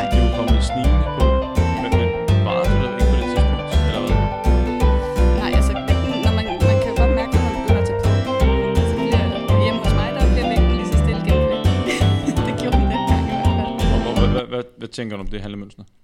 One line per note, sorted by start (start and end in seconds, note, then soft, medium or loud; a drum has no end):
0.00 0.12 F5 medium
0.11 0.33 B1 medium
0.11 0.32 G3 medium
0.11 0.33 B3 loud
0.11 0.31 F4 medium
0.11 0.25 B4 medium
0.11 0.25 D5 medium
0.11 0.33 D5 medium
0.11 0.25 F5 medium
0.32 0.48 B3 soft
0.32 0.47 F4 medium
0.32 0.42 B4 medium
0.32 0.42 D5 medium
0.32 0.47 D5 medium
0.32 0.42 G5 medium
0.47 0.69 C2 loud
0.47 0.83 A2 medium
0.47 0.61 B4 loud
0.47 0.61 D5 medium
0.47 0.68 E5 medium
0.47 0.61 G5 loud
0.68 0.78 B4 medium
0.68 0.78 D5 medium
0.68 0.84 F5 medium
0.68 0.78 A5 medium
0.68 muted upright bass stroke medium
0.83 1.05 B1 medium
0.83 1.19 D3 loud
0.83 0.97 B4 medium
0.83 0.97 D5 medium
0.83 1.06 D5 medium
0.83 0.97 G5 medium
1.05 1.14 B4 medium
1.05 1.20 B4 medium
1.05 1.15 D5 medium
1.05 1.15 A5 medium
1.05 muted upright bass stroke medium
1.19 1.41 C2 loud
1.19 1.90 C3 medium
1.19 1.33 C5 medium
1.19 1.42 C5 medium
1.19 1.33 E5 medium
1.19 1.33 G5 medium
1.41 1.51 C5 medium
1.41 1.57 D5 medium
1.41 1.51 E5 medium
1.41 1.51 A5 medium
1.41 muted upright bass stroke medium
1.55 1.78 E2 medium
1.55 1.77 E3 medium
1.55 1.77 A#3 medium
1.55 1.77 C4 medium
1.55 1.75 E4 loud
1.55 1.92 A4 medium
1.55 1.69 C5 medium
1.55 1.69 E5 medium
1.55 1.70 G5 medium
1.77 1.92 C4 soft
1.77 1.91 E4 medium
1.77 1.87 C5 medium
1.77 1.87 E5 medium
1.77 1.87 G5 medium
1.77 muted upright bass stroke medium
1.92 2.13 F2 loud
1.92 2.27 E3 medium
1.92 2.30 A#4 medium
1.92 2.05 C5 loud
1.92 2.05 E5 medium
1.92 2.05 G5 loud
2.13 2.22 C5 medium
2.13 2.23 E5 medium
2.13 2.23 G5 medium
2.13 muted upright bass stroke medium
2.28 2.49 G2 medium
2.28 2.63 F3 medium
2.28 2.41 C5 medium
2.28 2.41 E5 medium
2.28 2.51 E5 medium
2.28 2.41 G5 medium
2.49 2.63 C5 medium
2.49 2.59 C5 medium
2.49 2.59 E5 medium
2.49 2.59 G5 medium
2.49 muted upright bass stroke medium
2.64 2.85 G1 medium
2.64 2.98 G3 medium
2.64 2.77 B4 medium
2.64 3.18 B4 medium
2.64 2.77 D5 medium
2.64 2.78 G5 loud
2.86 2.95 B4 medium
2.86 2.95 D5 medium
2.86 2.95 G5 medium
2.86 muted upright bass stroke medium
2.99 3.21 B1 loud
2.99 3.21 G3 medium
2.99 3.21 B3 loud
2.99 3.20 F4 loud
2.99 3.13 B4 medium
2.99 3.13 D5 medium
2.99 3.14 G5 medium
3.21 3.37 B3 soft
3.21 3.36 F4 medium
3.21 3.31 B4 medium
3.21 3.37 B4 medium
3.21 3.31 D5 medium
3.21 3.31 G5 medium
3.36 3.58 C2 medium
3.36 4.06 D3 medium
3.36 3.49 B4 loud
3.36 3.50 D5 medium
3.36 3.57 D5 medium
3.36 3.50 G5 loud
3.58 3.67 B4 medium
3.58 3.67 D5 medium
3.58 3.72 D5 loud
3.58 3.67 G5 medium
3.58 muted upright bass stroke medium
3.71 3.94 D2 medium
3.71 3.93 G3 medium
3.71 3.94 B3 loud
3.71 3.93 F4 loud
3.71 3.86 B4 medium
3.71 3.86 D5 medium
3.71 3.97 E5 medium
3.71 3.86 A5 medium
3.94 4.09 B3 medium
3.94 4.08 F4 medium
3.94 4.04 B4 medium
3.94 4.03 D5 medium
3.94 4.11 D5 medium
3.94 4.04 G5 medium
3.94 muted upright bass stroke medium
4.07 4.30 G1 loud
4.07 4.43 G3 medium
4.07 4.66 A4 medium
4.07 4.22 B4 medium
4.07 4.22 D5 medium
4.07 4.22 G5 medium
4.31 4.40 B4 medium
4.31 4.40 D5 medium
4.31 4.40 G5 medium
4.31 muted upright bass stroke medium
4.44 4.66 B1 loud
4.44 4.65 G3 medium
4.44 4.66 B3 medium
4.44 4.64 F4 medium
4.44 4.58 B4 medium
4.44 4.58 D5 medium
4.44 4.58 G5 medium
4.66 4.81 B3 soft
4.66 4.80 F4 medium
4.66 4.81 A4 medium
4.66 4.75 B4 medium
4.66 4.75 D5 medium
4.66 4.75 A5 medium
4.66 muted upright bass stroke medium
4.80 5.02 C2 loud
4.80 5.50 D3 loud
4.80 4.94 B4 loud
4.80 5.35 B4 medium
4.80 4.94 D5 medium
4.80 4.94 G5 loud
5.02 5.11 B4 medium
5.02 5.11 D5 medium
5.02 5.11 G5 medium
5.02 muted upright bass stroke medium
5.16 5.38 B1 medium
5.16 5.37 G3 medium
5.16 5.38 B3 loud
5.16 5.36 F4 loud
5.16 5.30 B4 medium
5.16 5.30 D5 medium
5.16 5.30 A5 medium
5.37 5.53 B3 soft
5.37 5.52 F4 medium
5.37 5.46 B4 medium
5.37 5.47 D5 medium
5.37 5.47 G5 medium
5.52 5.74 C2 medium
5.52 6.22 C3 medium
5.52 5.66 C5 medium
5.52 5.76 D5 medium
5.52 5.66 E5 medium
5.52 5.66 G5 medium
5.73 5.83 C5 medium
5.73 5.83 E5 medium
5.73 5.90 E5 medium
5.73 5.83 G5 medium
5.73 muted upright bass stroke medium
5.87 6.10 E2 medium
5.87 6.09 E3 medium
5.87 6.09 A#3 medium
5.87 6.10 C4 medium
5.87 6.08 E4 medium
5.87 6.01 C5 medium
5.87 6.12 D5 medium
5.87 6.01 E5 medium
5.87 6.01 G5 medium
6.09 6.25 C4 soft
6.09 6.24 E4 medium
6.09 6.19 C5 medium
6.09 6.19 E5 medium
6.09 6.19 A5 medium
6.13 6.26 D5 medium
6.23 6.45 F2 medium
6.23 6.93 G2 medium
6.23 6.37 C5 medium
6.23 6.37 E5 medium
6.23 6.48 E5 loud
6.23 6.38 G5 loud
6.45 6.54 C5 medium
6.45 6.54 E5 medium
6.45 6.62 G5 loud
6.45 6.55 A5 medium
6.45 muted upright bass stroke medium
6.60 6.82 G2 medium
6.60 6.81 E3 medium
6.60 6.82 A#3 loud
6.60 6.82 C4 loud
6.60 6.80 E4 loud
6.60 6.73 C5 medium
6.60 6.84 C5 medium
6.60 6.74 E5 medium
6.60 6.74 G5 medium
6.81 6.97 C4 medium
6.81 6.96 E4 medium
6.81 6.96 A#4 loud
6.81 6.90 C5 medium
6.81 6.90 E5 medium
6.81 6.91 A#5 medium
6.81 muted upright bass stroke medium
6.96 7.18 C2 loud
6.96 7.66 C3 medium
6.96 7.09 C5 medium
6.96 7.19 C5 loud
6.96 7.10 E5 medium
6.96 7.10 G5 loud
7.18 7.27 C5 medium
7.18 7.34 D5 medium
7.18 7.27 E5 medium
7.18 7.27 G5 medium
7.18 muted upright bass stroke medium
7.32 7.54 E2 medium
7.32 7.53 E3 medium
7.32 7.53 A#3 medium
7.32 7.53 C4 loud
7.32 7.52 E4 loud
7.32 7.69 A4 medium
7.32 7.46 C5 medium
7.32 7.46 E5 medium
7.32 7.46 G5 medium
7.53 7.68 C4 soft
7.53 7.68 E4 medium
7.53 7.63 C5 medium
7.53 7.63 E5 medium
7.53 7.64 A#5 medium
7.53 muted upright bass stroke medium
7.68 7.89 F2 medium
7.68 8.37 G2 loud
7.68 8.06 A#4 loud
7.68 7.82 C5 loud
7.68 7.82 E5 medium
7.68 7.82 G5 loud
7.90 7.99 C5 medium
7.90 8.00 E5 medium
7.90 8.00 A#5 medium
7.90 muted upright bass stroke medium
8.03 8.25 G2 medium
8.03 8.25 E3 medium
8.03 8.25 A#3 loud
8.03 8.25 C4 loud
8.03 8.23 E4 loud
8.03 8.18 C5 medium
8.03 8.26 E5 medium
8.03 8.18 E5 medium
8.03 8.18 G5 medium
8.25 8.40 C4 medium
8.25 8.39 E4 medium
8.25 8.41 C5 medium
8.25 8.36 C5 medium
8.25 8.36 E5 medium
8.25 8.36 G5 medium
8.25 muted upright bass stroke medium
8.40 8.61 C2 loud
8.40 9.09 C3 loud
8.40 8.60 C3 medium
8.40 8.60 G3 loud
8.40 8.97 A#4 loud
8.40 8.54 C5 medium
8.40 8.54 E5 medium
8.40 8.54 G5 medium
8.61 8.75 C3 medium
8.61 8.75 G3 medium
8.61 8.71 C5 medium
8.61 8.71 E5 medium
8.61 8.71 A#5 medium
8.61 muted upright bass stroke medium
8.75 8.97 E2 medium
8.75 8.96 C3 medium
8.75 8.96 E3 medium
8.75 8.96 A3 loud
8.75 8.97 A#3 medium
8.75 8.97 C4 medium
8.75 8.95 E4 loud
8.75 8.89 C5 medium
8.75 8.90 E5 medium
8.75 8.90 G5 medium
8.96 9.11 C3 medium
8.96 9.11 A3 medium
8.96 9.12 C4 soft
8.96 9.11 E4 medium
8.96 9.12 A#4 medium
8.96 9.06 C5 medium
8.96 9.07 E5 medium
8.96 9.07 A#5 medium
9.12 9.33 F2 loud
9.12 9.32 C3 medium
9.12 9.47 E3 medium
9.12 9.32 A#3 medium
9.12 9.25 C5 loud
9.12 9.34 D5 medium
9.12 9.25 E5 loud
9.12 9.26 G5 loud
9.33 9.46 C3 medium
9.33 9.47 A#3 medium
9.33 9.42 C5 medium
9.33 9.50 D5 loud
9.33 9.42 E5 medium
9.33 9.43 G5 medium
9.33 muted upright bass stroke medium
9.48 9.69 G2 medium
9.48 9.68 C3 medium
9.48 9.83 F3 medium
9.48 9.68 A3 loud
9.48 9.61 C5 medium
9.48 9.71 C5 medium
9.48 9.61 E5 medium
9.48 9.61 G5 medium
9.69 9.83 C3 medium
9.69 9.83 A3 medium
9.69 9.78 C5 medium
9.69 9.79 E5 medium
9.69 9.76 E5 medium
9.69 9.79 A#5 medium
9.69 muted upright bass stroke medium
9.84 10.05 G1 loud
9.84 10.04 G2 medium
9.84 10.04 D3 loud
9.84 10.18 G3 loud
9.84 9.97 B4 medium
9.84 9.97 D5 medium
9.84 10.44 D5 medium
9.84 9.98 G5 loud
10.06 10.19 G2 medium
10.06 10.19 D3 medium
10.06 10.15 B4 medium
10.06 10.15 D5 medium
10.06 10.15 E5 medium
10.06 muted upright bass stroke medium
10.20 10.41 B1 medium
10.20 10.40 G2 medium
10.20 10.40 E3 medium
10.20 10.41 G3 medium
10.20 10.41 B3 loud
10.20 10.40 F4 medium
10.20 10.33 B4 medium
10.20 10.33 D5 medium
10.20 10.34 G5 medium
10.41 10.55 G2 medium
10.41 10.55 E3 medium
10.41 10.56 B3 soft
10.41 10.56 F4 medium
10.41 10.51 B4 medium
10.41 10.51 D5 medium
10.41 10.57 F5 medium
10.41 10.51 G5 medium
10.41 muted upright bass stroke medium
10.56 10.77 C2 loud
10.56 10.76 G2 medium
10.56 10.91 F3 medium
10.56 10.76 F3 medium
10.56 10.69 B4 medium
10.56 10.69 D5 medium
10.56 11.10 D5 loud
10.56 10.69 G5 loud
10.77 10.91 G2 medium
10.77 10.91 F3 medium
10.77 10.86 B4 medium
10.77 10.86 D5 medium
10.77 10.87 A5 medium
10.77 muted upright bass stroke medium
10.92 11.13 D2 medium
10.92 11.11 G2 medium
10.92 11.27 E3 medium
10.92 11.12 E3 medium
10.92 11.05 B4 medium
10.92 11.05 D5 medium
10.92 11.05 F5 medium
11.13 11.27 G2 medium
11.13 11.27 E3 medium
11.13 11.22 B4 medium
11.13 11.22 D5 medium
11.13 11.22 G5 medium
11.13 muted upright bass stroke medium
11.28 11.48 D2 medium
11.28 11.48 D3 medium
11.28 11.63 D3 medium
11.28 11.48 A3 medium
11.28 11.41 A4 medium
11.28 11.52 C5 medium
11.28 11.41 D5 medium
11.28 11.41 F#5 loud
11.49 11.63 D3 medium
11.49 11.63 A3 medium
11.49 11.58 A4 medium
11.49 11.59 D5 medium
11.49 11.65 E5 medium
11.49 11.59 F#5 medium
11.49 muted upright bass stroke medium
11.64 11.85 F#2 loud
11.64 11.85 D3 medium
11.64 11.84 D3 medium
11.64 11.85 A3 medium
11.64 11.84 B3 medium
11.64 11.85 C4 loud
11.64 11.85 F#4 loud
11.64 11.77 A4 medium
11.64 11.77 D5 medium
11.64 11.77 F#5 medium
11.68 11.86 D5 medium
11.85 11.99 D3 medium
11.85 11.99 B3 medium
11.85 12.01 C4 medium
11.85 12.00 F#4 medium
11.85 11.94 A4 medium
11.85 11.94 D5 medium
11.85 12.01 D5 medium
11.85 11.95 F#5 medium
11.85 muted upright bass stroke medium
12.00 12.21 G2 loud
12.00 12.19 D3 medium
12.00 12.35 E3 medium
12.00 12.20 C4 medium
12.00 12.13 A4 loud
12.00 12.13 D5 medium
12.00 12.21 E5 medium
12.00 12.13 F#5 loud
12.21 12.36 D3 medium
12.21 12.36 C4 medium
12.21 12.30 A4 medium
12.21 12.30 D5 medium
12.21 12.30 F#5 medium
12.21 muted upright bass stroke medium
12.35 12.57 A2 medium
12.35 12.71 B2 medium
12.35 12.56 D3 medium
12.35 12.56 B3 loud
12.35 12.49 A4 medium
12.35 12.49 D5 medium
12.35 12.49 A5 loud
12.58 12.71 D3 medium
12.58 12.71 B3 medium
12.58 12.66 A4 medium
12.58 12.66 D5 medium
12.58 12.66 E5 medium
12.58 muted upright bass stroke medium
12.71 12.93 C2 medium
12.71 13.41 C3 medium
12.71 12.92 C3 medium
12.71 12.92 G3 loud
12.71 12.85 C5 medium
12.71 12.85 E5 medium
12.71 12.85 G5 loud
12.71 12.93 G5 loud
12.93 13.06 C3 medium
12.93 13.07 G3 medium
12.93 13.02 C5 medium
12.93 13.02 E5 medium
12.93 13.02 A5 medium
12.93 13.09 A#5 medium
12.93 muted upright bass stroke medium
13.07 13.29 E2 medium
13.07 13.27 C3 medium
13.07 13.28 E3 medium
13.07 13.27 A3 medium
13.07 13.29 A#3 medium
13.07 13.29 C4 medium
13.07 13.28 E4 medium
13.07 13.21 C5 medium
13.07 13.21 E5 medium
13.07 13.21 G5 medium
13.07 13.30 G5 medium
13.29 13.42 C3 medium
13.29 13.42 A3 medium
13.29 13.44 C4 medium
13.29 13.43 E4 medium
13.29 13.38 C5 medium
13.29 13.38 E5 medium
13.29 13.38 G5 medium
13.29 13.47 G5 medium
13.29 muted upright bass stroke medium
13.43 13.65 F2 loud
13.43 14.13 G2 medium
13.43 13.63 C3 medium
13.43 13.63 A#3 loud
13.43 13.56 C5 loud
13.43 13.56 E5 medium
13.43 13.56 A#5 loud
13.43 13.67 A#5 medium
13.64 13.78 C3 medium
13.64 13.78 A#3 medium
13.64 13.73 C5 medium
13.64 13.74 E5 medium
13.64 13.74 G5 medium
13.64 muted upright bass stroke medium
13.78 14.01 F1 medium
13.78 13.99 C3 medium
13.78 14.14 E3 loud
13.78 13.99 A3 loud
13.78 14.14 A#3 medium
13.78 14.15 C4 loud
13.78 14.15 E4 loud
13.78 13.92 C5 medium
13.78 13.92 E5 medium
13.78 13.92 G5 loud
14.00 14.14 C3 medium
14.00 14.14 A3 medium
14.00 14.09 C5 medium
14.00 14.09 E5 medium
14.00 14.10 G5 medium
14.15 14.37 G1 loud
14.15 14.35 G2 loud
14.15 14.35 D3 loud
14.15 14.39 G3 loud
14.15 14.29 B4 medium
14.15 14.29 D5 medium
14.15 14.38 D5 loud
14.15 14.29 G5 loud